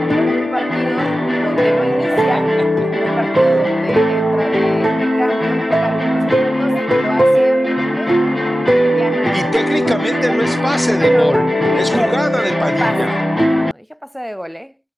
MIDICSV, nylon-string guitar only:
0, 0, Header, 1, 2, 480
1, 0, Start_track
1, 0, Key_signature, 0, "major"
1, 0, Tempo, 589971
1, 1277, Time_signature, 4, 2, 24, 8
1, 11156, End_track
2, 0, Start_track
2, 0, Title_t, "Nylon-string guitar"
2, 0, Program_c, 0, 24
2, 0, Note_on_c, 0, 69, 87
2, 82, Note_on_c, 0, 64, 90
2, 88, Note_off_c, 0, 69, 0
2, 800, Note_off_c, 0, 64, 0
2, 809, Note_on_c, 0, 64, 74
2, 1284, Note_on_c, 0, 71, 101
2, 1298, Note_off_c, 0, 64, 0
2, 1766, Note_off_c, 0, 71, 0
2, 1769, Note_on_c, 0, 69, 93
2, 2251, Note_off_c, 0, 69, 0
2, 2254, Note_on_c, 0, 67, 83
2, 2694, Note_off_c, 0, 67, 0
2, 2735, Note_on_c, 0, 72, 85
2, 3160, Note_off_c, 0, 72, 0
2, 3163, Note_on_c, 0, 71, 72
2, 3203, Note_off_c, 0, 71, 0
2, 3221, Note_on_c, 0, 69, 102
2, 3695, Note_on_c, 0, 67, 87
2, 3704, Note_off_c, 0, 69, 0
2, 3933, Note_off_c, 0, 67, 0
2, 3938, Note_on_c, 0, 69, 94
2, 4615, Note_off_c, 0, 69, 0
2, 4658, Note_on_c, 0, 76, 88
2, 5095, Note_off_c, 0, 76, 0
2, 5144, Note_on_c, 0, 72, 102
2, 5578, Note_off_c, 0, 72, 0
2, 5620, Note_on_c, 0, 71, 100
2, 5682, Note_off_c, 0, 71, 0
2, 5851, Note_on_c, 0, 72, 97
2, 6532, Note_off_c, 0, 72, 0
2, 6583, Note_on_c, 0, 65, 77
2, 7060, Note_on_c, 0, 71, 104
2, 7064, Note_off_c, 0, 65, 0
2, 7530, Note_off_c, 0, 71, 0
2, 7533, Note_on_c, 0, 67, 93
2, 7972, Note_off_c, 0, 67, 0
2, 8020, Note_on_c, 0, 64, 83
2, 8489, Note_off_c, 0, 64, 0
2, 8498, Note_on_c, 0, 64, 76
2, 8934, Note_off_c, 0, 64, 0
2, 8981, Note_on_c, 0, 71, 99
2, 9214, Note_off_c, 0, 71, 0
2, 9224, Note_on_c, 0, 69, 88
2, 9433, Note_off_c, 0, 69, 0
2, 9477, Note_on_c, 0, 67, 96
2, 9702, Note_off_c, 0, 67, 0
2, 9705, Note_on_c, 0, 60, 82
2, 10616, Note_off_c, 0, 60, 0
2, 10898, Note_on_c, 0, 64, 89
2, 11156, Note_off_c, 0, 64, 0
2, 11156, End_track
0, 0, End_of_file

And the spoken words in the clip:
en un partido donde no inicia, en un partido donde entra de, cambio, juega algunos minutos y lo hace eh, mediana. Y técnicamente no es pase de gol, es jugada de Padilla. No dije pase de gol, ¿eh?